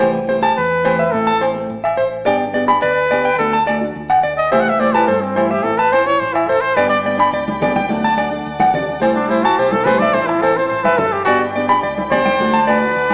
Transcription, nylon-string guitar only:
0.00 E3 A3 G4, muted nylon-string guitar stroke
0.27 E3 A3 C4 G4
0.42 A3 C4 G4
0.83 E3 A3 C4 G4
1.12 E3 A3 C4
1.40 E3 A3 C4
1.54 A3 C4
2.25 B3 D4 G4
2.53 B3 D4 G4
2.68 D4 G4
3.10 B3 D4 G4
3.39 A3 D4 F#4
3.67 A3 D4 F#4
3.81 D4 F#4
4.51 E3 A3 E4 G4
4.79 E3 A3 E4 G4
4.92 A3 E4 G4
5.35 E3 A3 E4 G4
5.62 E3 C4 E4
5.92 E3 C4 E4
6.06 E4
6.76 G3 B3 D4
7.04 G3 B3 D4
7.18 B3 D4
7.60 G3 B3 D4
7.88 F#3 A3 D4
8.17 F#3 A3 D4
8.31 A3 D4
9.00 G3 A3 E4
9.28 G3 A3 E4
9.43 A3 E4
9.86 G3 A3 E4
10.15 E3 C4 E4
10.42 E3 C4 E4
10.56 C4 E4
11.26 B3 D4 G4
11.56 B3 D4 G4
11.69 D4 G4
12.11 B3 D4 G4
12.40 A3 D4 F#4
12.67 A3 D4 F#4
12.83 D4 F#4

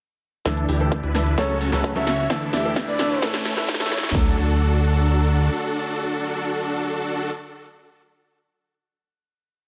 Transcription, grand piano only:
0.45 E3 A3 D4 A4
0.79 E3 A3 D4 A4
1.14 E3 A3 D4 A4
1.37 C#3 F#3 A3 C#4 A4
1.72 C#3 F#3 A3 C#4 A4
1.95 C#3 F#3 A3 C#4 A4
2.29 E3 A3 D4 A4
2.64 E3 A3 D4 A4
2.99 A2 E3 A3 D4 A4
3.22 A2 E3 A3 C#4 A4
3.57 A2 E3 A3 C#4 A4
3.80 A2 E3 A3 C#4 A4
4.13 F#3 A3 D4 A4

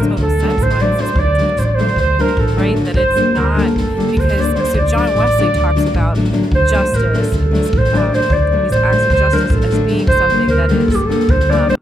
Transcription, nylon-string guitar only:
0.00 D3 F#3 A3 D4
0.42 D3 F#3 A3 D4
0.81 D3 F#3 A3 D4
0.98 D3 F#3 A3 D4
1.38 D3 F#3 A3 D4
1.78 D3 F#3 A3 D4
2.19 D3 F#3 A3 D4
2.57 D3 F#3 A3 D4
2.74 D3 F#3 A3 D4
3.16 D3 G3 A#3 D4
3.54 D3 G3 A#3 D4
3.97 D3 G3 A#3 D4
4.36 D3 G3 A#3 D4
4.55 D3 G3 A#3 D4
4.95 D3 F#3 A3 D4
5.38 D3 F#3 A3 D4
5.76 D3 F#3 A3 D4
6.15 D3 F#3 A3 D4
6.31 D3 F#3 A3 D4
6.73 D3 F#3 A3 D4
7.13 D3 F#3 A3 D4
7.51 D3 F#3 A3 D4
7.92 D3 F#3 A3 D4
8.12 D3 F#3 A3 D4
8.52 D3 F#3 A3 D4
8.90 D3 F#3 A3 D4
9.31 D3 F#3 A3 D4
9.72 D3 F#3 A3 D4
9.90 D3 F#3 A3 D4
10.30 D3 G3 A#3 D4
10.70 D3 G3 A#3 D4
11.08 D3 G3 A#3 D4
11.48 D3 G3 A#3 D4
11.68 D3 G3 A#3 D4

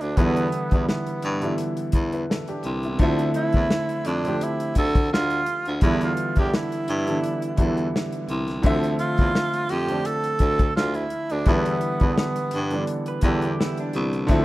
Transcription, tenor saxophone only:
0.01 D4
0.17 B3
0.88 B3
3.36 E4
4.07 D4
4.44 E4
4.79 A4
5.14 F4
5.85 E4
6.04 F4
6.39 G4
6.55 E4
9.00 F4
9.70 G4
10.06 A4
10.76 F4
10.95 E4
11.32 D4
11.48 B3
12.19 B3

